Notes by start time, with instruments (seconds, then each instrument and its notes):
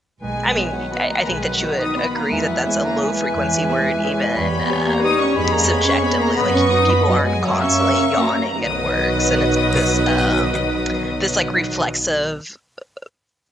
0.21 double bass section B1, bassoon D#3, cello section G#3, french horn section G#3, oboe B4, clarinet D#5, flute G#5, violin section G#5
0.56 viola section B3 F#4, violin section B4 D#5, clarinet C#5
0.73 cello section F#3, french horn section F#3, flute F#5, violin section F#5
0.91 viola section B3 F#4, cello section B3, french horn section B3, clarinet B4, violin section B4 D#5 B5, flute B5
1.09 cello section A#3, french horn section A#3, flute A#5, violin section A#5
1.26 double bass section B1, cello section G#3, french horn section G#3, flute G#5, violin section G#5
1.43 cello section F#3, french horn section F#3, flute F#5, violin section F#5
1.61 viola section B3 F#4, violin section B4 D#5, clarinet D#5
1.79 cello section D#4, french horn section D#4, flute D#6, violin section D#6
1.97 cello section B3, viola section B3 F#4, french horn section B3, violin section B4 D#5 B5, clarinet D#5, flute B5
2.14 cello section A#3, french horn section A#3, violin section A#5, flute A#5
2.31 double bass section E2, bassoon E3, cello section G#3, french horn section G#3, oboe B4, clarinet E5, violin section G#5, flute G#5
2.47 french horn section F#3, cello section F#3, violin section F#5, flute F#5
2.65 cello section G#3, french horn section G#3, viola section B3 G#4, violin section B4 E5 G#5, clarinet C#5, flute G#5
2.83 french horn section A#3, cello section A#3, violin section A#5, flute A#5
3.01 french horn section G#3, cello section G#3, viola section B3 G#4, violin section B4 E5 G#5, clarinet B4, flute G#5
3.35 double bass section E2, clarinet C#5
3.68 viola section B3 G#4, violin section B4 E5, clarinet B4
4.03 viola section B3 G#4, violin section B4 E5, clarinet C#5
4.35 double bass section E2, bassoon G3, cello section B3, french horn section B3, clarinet B4, oboe C#5, flute B5, violin section B5
4.69 viola section B3 G4, clarinet G4, violin section B4 C#5
4.86 cello section A#3, french horn section A#3, violin section A#5, flute A#5
5.03 viola section B3 G4, cello section D#4, french horn section D#4, violin section B4 C#5 D#6, flute D#6
5.19 cello section C#4, french horn section C#4, violin section C#6, flute C#6
5.35 double bass section F2, bassoon G#3, cello section B3, french horn section B3, clarinet G#4, violin section B5, flute B5
5.51 cello section A#3, french horn section A#3, violin section A#5, flute A#5
5.68 french horn section B3, cello section B3, viola section B3 G#4, violin section B4 C#5 B5, flute B5
5.85 french horn section C#4, cello section C#4, violin section C#6, flute C#6
6.02 french horn section B3, cello section B3, viola section B3 G#4, violin section B4 C#5 B5, flute B5
6.19 cello section A#3, french horn section A#3, violin section A#5, flute A#5
6.35 double bass section F#2, french horn section B3, bassoon B3, cello section B3, clarinet B4, oboe D#5, violin section B5, flute B5
6.53 french horn section C#4, cello section C#4, violin section C#6, flute C#6
6.69 viola section B3 F#4, french horn section D#4, cello section D#4, violin section B4 D#5 D#6, flute D#6
6.88 french horn section B3, cello section B3, violin section B5, flute B5
7.07 french horn section F#3, cello section F#3, viola section B3 F#4, violin section B4 D#5 F#5, clarinet D#5, flute F#5
7.25 cello section G#3, french horn section G#3, flute G#5, violin section G#5
7.42 double bass section F#2, cello section F#3, french horn section F#3, bassoon A#3, clarinet C#5, oboe E5, flute F#5, violin section F#5
7.60 cello section C#4, french horn section C#4, flute C#6, violin section C#6
7.79 viola section F#3 F#4, violin section A#4 E5, clarinet A#4
8.19 viola section F#3 F#4, cello section A#3, french horn section A#3, violin section A#4 E5 A#5, clarinet C#5, flute A#5
8.60 double bass section B1, cello section D#3, bassoon F#3, viola section F#3 F#4, clarinet B3, french horn section D#4, violin section B4 D#5 D#6, oboe B4, flute D#5